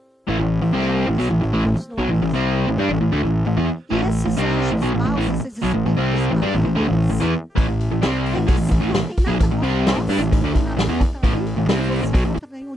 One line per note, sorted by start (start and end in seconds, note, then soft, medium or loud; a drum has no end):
0.27 0.39 A1 medium
0.27 0.38 A2 medium
0.27 0.39 E3 medium
0.39 0.61 A1 medium
0.39 0.57 A2 medium
0.39 0.58 E3 medium
0.62 0.73 A1 medium
0.62 0.72 A2 soft
0.62 0.73 E3 medium
0.73 1.06 C2 medium
0.73 1.06 C3 medium
0.73 1.07 G3 medium
0.73 1.07 C4 medium
1.07 1.18 A1 medium
1.07 1.18 A2 medium
1.07 1.19 E3 medium
1.18 1.30 B1 medium
1.18 1.29 B2 medium
1.18 1.30 F#3 medium
1.30 1.41 A1 medium
1.30 1.40 A2 medium
1.30 1.40 E3 medium
1.41 1.53 A1 medium
1.41 1.52 A2 medium
1.41 1.52 E3 medium
1.53 1.64 A1 medium
1.53 1.64 A2 medium
1.53 1.64 E3 medium
1.65 1.75 A1 medium
1.65 1.75 A2 soft
1.65 1.76 E3 medium
1.76 muted overdriven electric guitar stroke medium
1.76 muted picked electric bass stroke soft
1.98 2.09 B1 medium
1.98 2.09 B2 medium
1.98 2.10 F#3 medium
2.09 2.20 A1 medium
2.09 2.21 A2 medium
2.09 2.21 E3 medium
2.22 2.33 A1 medium
2.22 2.33 A2 medium
2.22 2.33 E3 medium
2.33 2.65 C2 medium
2.33 2.67 C3 medium
2.33 2.67 G3 medium
2.33 2.68 C4 medium
2.67 2.77 A1 medium
2.67 2.79 A2 medium
2.67 2.78 E3 medium
2.78 2.89 G2 medium
2.78 2.89 G3 medium
2.78 2.90 D4 medium
2.89 3.00 A1 medium
2.89 3.00 A2 soft
2.89 3.00 E3 medium
3.01 3.12 A1 medium
3.01 3.12 A2 medium
3.01 3.13 E3 medium
3.12 3.23 D2 medium
3.12 3.23 D3 medium
3.12 3.23 A3 medium
3.23 3.45 A1 medium
3.23 3.42 A2 soft
3.23 3.42 E3 medium
3.46 3.57 A1 medium
3.46 3.56 A2 soft
3.46 3.56 E3 soft
3.57 3.69 E2 medium
3.57 3.68 E3 medium
3.57 3.69 B3 medium
3.91 4.03 A1 medium
3.91 4.01 A2 medium
3.91 4.02 E3 medium
4.02 4.25 A1 medium
4.02 4.21 A2 medium
4.02 4.22 E3 medium
4.26 4.37 A1 medium
4.26 4.37 A2 medium
4.26 4.37 E3 medium
4.37 4.70 C2 medium
4.37 4.71 C3 medium
4.37 4.72 G3 medium
4.37 4.72 C4 medium
4.72 4.82 A1 medium
4.72 4.81 A2 medium
4.72 4.83 E3 medium
4.82 4.94 B1 medium
4.82 4.94 B2 medium
4.82 4.94 F#3 medium
4.94 5.05 A1 medium
4.94 5.04 A2 medium
4.94 5.05 E3 medium
5.05 5.17 A1 medium
5.05 5.15 A2 medium
5.05 5.16 E3 medium
5.16 5.28 A1 medium
5.16 5.27 A2 medium
5.16 5.27 E3 medium
5.28 5.40 A1 medium
5.28 5.39 A2 medium
5.28 5.40 E3 medium
5.40 muted overdriven electric guitar stroke soft
5.40 muted picked electric bass stroke soft
5.62 5.74 B1 medium
5.62 5.74 B2 medium
5.62 5.74 F#3 medium
5.74 5.86 A1 medium
5.74 5.85 A2 medium
5.74 5.85 E3 medium
5.86 5.97 A1 medium
5.86 5.96 A2 medium
5.86 5.97 E3 medium
5.97 6.30 C2 medium
5.97 6.31 C3 medium
5.97 6.31 G3 medium
5.97 6.32 C4 medium
6.31 6.42 A1 medium
6.31 6.43 A2 medium
6.31 6.42 E3 medium
6.42 6.54 G2 medium
6.42 6.53 G3 medium
6.42 6.54 D4 medium
6.53 6.65 A1 medium
6.53 6.64 A2 medium
6.53 6.64 E3 medium
6.65 6.77 A1 medium
6.65 6.75 A2 soft
6.65 6.76 E3 soft
6.75 6.89 D2 medium
6.75 6.87 D3 medium
6.75 6.88 A3 medium
6.88 7.11 A1 medium
6.88 7.07 A2 medium
6.88 7.07 E3 medium
7.10 7.21 A1 medium
7.10 7.20 A2 medium
7.10 7.19 E3 medium
7.20 7.33 E2 medium
7.20 7.33 E3 medium
7.20 7.33 B3 medium
7.55 7.68 A1 medium
7.55 7.67 A2 medium
7.55 7.67 E3 medium
7.55 kick medium
7.55 open hi-hat medium
7.68 7.90 A1 medium
7.68 7.87 A2 medium
7.68 7.87 E3 medium
7.80 open hi-hat soft
7.91 8.03 A1 medium
7.91 8.02 A2 medium
7.91 8.01 E3 medium
8.02 8.36 C2 medium
8.02 8.36 C3 medium
8.02 8.36 G3 medium
8.02 8.37 C4 medium
8.02 snare loud
8.02 open hi-hat medium
8.26 open hi-hat soft
8.36 8.48 A1 medium
8.36 8.46 A2 medium
8.36 8.47 E3 medium
8.47 8.59 B1 medium
8.47 8.57 B2 medium
8.47 8.58 F#3 medium
8.47 kick loud
8.47 open hi-hat medium
8.58 8.71 A1 medium
8.58 8.68 A2 soft
8.58 8.68 E3 medium
8.69 8.82 A1 medium
8.69 8.79 A2 medium
8.69 8.81 E3 medium
8.69 kick medium
8.69 open hi-hat soft
8.80 8.93 A1 medium
8.80 8.91 A2 medium
8.80 8.92 E3 medium
8.93 9.05 A1 medium
8.93 9.03 A2 medium
8.93 9.05 E3 medium
8.93 snare loud
8.93 open hi-hat medium
9.05 muted overdriven electric guitar stroke medium
9.05 muted picked electric bass stroke soft
9.17 kick medium
9.17 open hi-hat soft
9.27 9.40 B1 medium
9.27 9.39 B2 medium
9.27 9.39 F#3 medium
9.40 9.51 A1 medium
9.40 9.51 A2 medium
9.40 9.50 E3 medium
9.40 kick medium
9.40 open hi-hat medium
9.51 9.62 A1 medium
9.51 9.62 A2 medium
9.51 9.62 E3 medium
9.62 9.95 C2 medium
9.62 9.96 C3 medium
9.62 9.97 G3 medium
9.62 9.97 C4 medium
9.62 open hi-hat soft
9.87 snare medium
9.87 open hi-hat medium
9.97 10.07 A1 medium
9.97 10.09 A2 medium
9.97 10.09 E3 medium
10.08 10.18 G2 medium
10.08 10.19 G3 medium
10.08 10.20 D4 medium
10.08 open hi-hat soft
10.19 10.30 A1 medium
10.19 10.30 A2 medium
10.19 10.32 E3 medium
10.31 10.41 A1 medium
10.31 10.43 A2 soft
10.31 10.44 E3 medium
10.31 kick loud
10.31 open hi-hat medium
10.41 10.53 D2 medium
10.41 10.53 D3 medium
10.41 10.54 A3 medium
10.54 10.76 A1 medium
10.54 10.73 A2 medium
10.54 10.73 E3 medium
10.54 kick medium
10.54 open hi-hat soft
10.77 10.88 A1 medium
10.77 10.88 A2 medium
10.77 10.88 E3 medium
10.77 snare loud
10.77 open hi-hat medium
10.88 10.99 E2 medium
10.88 11.00 E3 medium
10.88 11.00 B3 medium
11.01 kick medium
11.01 open hi-hat soft
11.23 11.33 A1 medium
11.23 11.34 A2 medium
11.23 11.34 E3 medium
11.23 kick medium
11.23 open hi-hat soft
11.33 11.55 A1 medium
11.33 11.53 A2 medium
11.33 11.53 E3 medium
11.47 open hi-hat soft
11.56 11.67 A1 medium
11.56 11.68 A2 soft
11.56 11.69 E3 medium
11.68 12.00 C2 medium
11.68 12.01 C3 medium
11.68 12.02 G3 medium
11.68 12.03 C4 medium
11.68 snare loud
11.68 open hi-hat medium
11.92 open hi-hat soft
12.01 12.14 A1 medium
12.01 12.13 A2 medium
12.01 12.13 E3 medium
12.13 12.25 B1 medium
12.13 12.25 B2 medium
12.13 12.25 F#3 medium
12.13 kick loud
12.13 open hi-hat medium
12.25 12.36 A1 medium
12.25 12.34 A2 medium
12.25 12.34 E3 medium
12.35 12.40 A2 soft
12.35 12.40 E3 medium